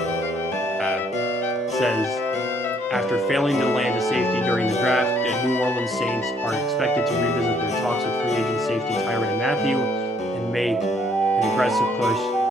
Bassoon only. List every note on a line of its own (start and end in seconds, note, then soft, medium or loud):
0.00 0.51 E2 medium
0.52 1.14 G2 medium
1.12 1.71 B2 medium
1.72 2.34 C3 medium
2.33 2.72 B2 medium
2.93 3.49 G2 medium
3.53 4.11 A2 medium
4.13 4.71 F#2 medium
4.72 5.33 B2 medium
5.32 5.91 C3 medium
5.91 6.50 C2 medium
6.52 7.11 D3 medium
7.12 7.71 E2 medium
7.72 8.34 C3 medium
8.33 8.94 D3 medium
8.95 9.34 G2 medium
9.57 10.15 A2 medium
10.19 10.80 F#2 medium
10.81 11.38 G2 medium
11.42 12.01 A2 medium
12.03 12.50 B2 medium